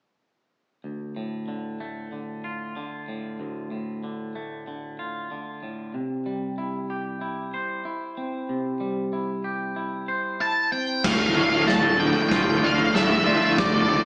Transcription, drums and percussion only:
11.04 kick medium
11.04 snare soft
11.04 crash medium
11.68 snare soft
12.31 kick medium
12.31 snare soft
12.95 snare soft
13.58 kick medium
13.58 snare soft

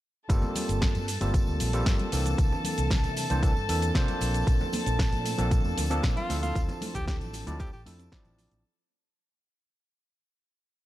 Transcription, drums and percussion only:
0.30 kick loud
0.30 closed hi-hat medium
0.30 tambourine medium
0.30 shaker soft
0.42 tambourine soft
0.42 low conga medium
0.55 open hi-hat loud
0.55 tambourine loud
0.55 high conga loud
0.55 shaker medium
0.68 closed hi-hat medium
0.68 tambourine soft
0.68 shaker soft
0.82 kick loud
0.82 snare loud
0.82 closed hi-hat medium
0.82 tambourine soft
0.82 shaker soft
0.95 closed hi-hat soft
0.95 tambourine soft
1.08 open hi-hat loud
1.08 tambourine medium
1.08 shaker medium
1.21 closed hi-hat medium
1.21 tambourine soft
1.21 high conga medium
1.21 shaker soft
1.34 kick loud
1.34 closed hi-hat medium
1.34 tambourine soft
1.34 shaker soft
1.47 tambourine soft
1.60 open hi-hat loud
1.60 tambourine medium
1.60 muted conga medium
1.60 shaker medium
1.73 closed hi-hat medium
1.73 tambourine soft
1.73 shaker soft
1.86 kick loud
1.86 snare loud
1.86 closed hi-hat medium
1.86 tambourine soft
1.86 shaker soft
1.99 closed hi-hat soft
1.99 tambourine soft
1.99 high conga medium
2.12 open hi-hat loud
2.12 tambourine medium
2.12 shaker medium
2.26 closed hi-hat medium
2.26 tambourine soft
2.26 muted conga medium
2.26 shaker soft
2.38 kick loud
2.38 closed hi-hat medium
2.38 tambourine soft
2.38 shaker soft
2.52 tambourine soft
2.52 low conga medium
2.64 open hi-hat loud
2.64 tambourine medium
2.64 high conga loud
2.64 shaker medium
2.78 closed hi-hat medium
2.78 tambourine soft
2.78 shaker soft
2.90 kick loud
2.90 snare loud
2.90 closed hi-hat medium
2.90 tambourine medium
2.90 shaker soft
3.04 closed hi-hat soft
3.04 tambourine soft
3.16 open hi-hat loud
3.16 tambourine loud
3.16 muted conga medium
3.16 shaker medium
3.30 closed hi-hat medium
3.30 tambourine soft
3.30 high conga medium
3.30 shaker soft
3.43 kick loud
3.43 closed hi-hat medium
3.43 tambourine soft
3.43 shaker soft
3.57 tambourine soft
3.69 open hi-hat loud
3.69 tambourine medium
3.69 shaker medium
3.82 closed hi-hat medium
3.82 tambourine soft
3.82 shaker soft
3.95 kick loud
3.95 snare loud
3.95 closed hi-hat medium
3.95 tambourine medium
3.95 shaker soft
4.08 closed hi-hat soft
4.08 tambourine soft
4.08 muted conga medium
4.08 high conga medium
4.21 open hi-hat loud
4.21 tambourine medium
4.21 shaker medium
4.34 closed hi-hat medium
4.34 tambourine soft
4.34 shaker soft
4.47 kick loud
4.47 closed hi-hat medium
4.47 tambourine soft
4.47 shaker soft
4.60 tambourine soft
4.60 low conga medium
4.73 open hi-hat loud
4.73 tambourine medium
4.73 high conga loud
4.73 shaker medium
4.86 closed hi-hat medium
4.86 tambourine soft
4.86 shaker soft
4.99 kick loud
4.99 snare loud
4.99 closed hi-hat medium
4.99 tambourine soft
4.99 shaker soft
5.12 closed hi-hat soft
5.12 tambourine soft
5.26 open hi-hat loud
5.26 tambourine medium
5.26 shaker medium
5.38 closed hi-hat medium
5.38 tambourine soft
5.38 high conga medium
5.38 shaker soft
5.51 kick loud
5.51 closed hi-hat medium
5.51 tambourine medium
5.51 shaker soft
5.64 tambourine soft
5.78 open hi-hat loud
5.78 tambourine medium
5.78 muted conga medium
5.78 shaker medium
5.90 closed hi-hat soft
5.90 tambourine soft
5.90 shaker soft
6.03 kick loud
6.03 snare loud
6.03 closed hi-hat medium
6.03 tambourine medium
6.03 shaker soft
6.17 closed hi-hat soft
6.17 tambourine soft
6.17 high conga medium
6.30 open hi-hat loud
6.30 tambourine medium
6.30 shaker medium
6.43 closed hi-hat medium
6.43 tambourine soft
6.43 muted conga medium
6.43 shaker soft
6.55 kick loud
6.55 closed hi-hat medium
6.55 tambourine soft
6.55 shaker soft
6.69 closed hi-hat soft
6.69 tambourine soft
6.69 low conga medium
6.81 open hi-hat loud
6.81 tambourine medium
6.81 high conga medium
6.81 shaker medium
6.94 kick medium
6.94 closed hi-hat medium
6.94 tambourine soft
6.94 shaker soft
7.08 kick loud
7.08 snare loud
7.08 closed hi-hat medium
7.08 tambourine medium
7.08 shaker soft
7.21 closed hi-hat soft
7.21 tambourine soft
7.33 open hi-hat loud
7.33 tambourine medium
7.33 muted conga soft
7.33 shaker medium
7.47 closed hi-hat medium
7.47 tambourine soft
7.47 high conga medium
7.47 shaker soft
7.59 kick loud
7.59 closed hi-hat medium
7.59 tambourine soft
7.59 shaker soft
7.73 tambourine soft
7.86 open hi-hat loud
7.86 tambourine medium
7.86 shaker medium
7.99 closed hi-hat medium
7.99 tambourine soft
7.99 shaker soft
8.12 kick loud
8.12 snare loud
8.12 closed hi-hat medium
8.12 tambourine medium
8.12 shaker soft
8.25 closed hi-hat soft
8.25 tambourine soft
8.25 muted conga medium
8.25 high conga medium
8.38 open hi-hat loud
8.38 tambourine medium
8.38 shaker medium
8.51 closed hi-hat medium
8.51 tambourine soft
8.51 shaker soft

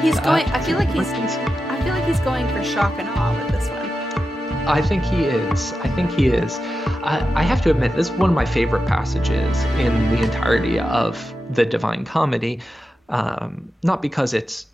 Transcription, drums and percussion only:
0.12 kick loud
0.12 cross-stick medium
0.12 cabasa soft
0.47 cabasa medium
0.64 cabasa soft
0.79 kick loud
0.79 cabasa soft
1.14 cabasa medium
1.31 cabasa soft
1.47 kick medium
1.47 cross-stick medium
1.47 cabasa soft
1.81 cabasa medium
1.98 cabasa soft
2.14 kick medium
2.14 cabasa soft
2.48 cabasa medium
2.65 cabasa soft
2.81 kick loud
2.81 cross-stick medium
2.81 cabasa soft
3.16 cabasa medium
3.33 cabasa soft
3.49 kick medium
3.49 cabasa soft
3.83 cabasa medium
4.00 cabasa soft
4.17 kick medium
4.17 cross-stick medium
4.17 cabasa soft
4.51 cabasa medium
4.68 cabasa soft
4.84 kick medium
4.84 cabasa soft
5.18 cabasa medium
5.35 cabasa soft
5.51 kick loud
5.51 cross-stick medium
5.51 cabasa soft
5.85 cabasa medium
6.03 cabasa soft
6.19 kick medium
6.19 cabasa soft
6.53 cabasa medium
6.71 cabasa soft
6.86 kick medium
6.86 cross-stick medium
6.86 cabasa soft
7.21 cabasa medium
7.38 cabasa soft
7.54 kick medium
7.54 cabasa soft
7.88 cabasa medium
8.05 cabasa soft
8.21 kick medium
8.21 cross-stick medium
8.55 cabasa medium
8.72 cabasa soft
8.88 kick loud
10.23 cross-stick medium

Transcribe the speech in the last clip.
He's going. I feel like he's. I feel like he's going for shock and awe with this one. I think he is. I think he is. I, I have to admit, this is one of my favorite passages in the entirety of the Divine Comedy um, not because it's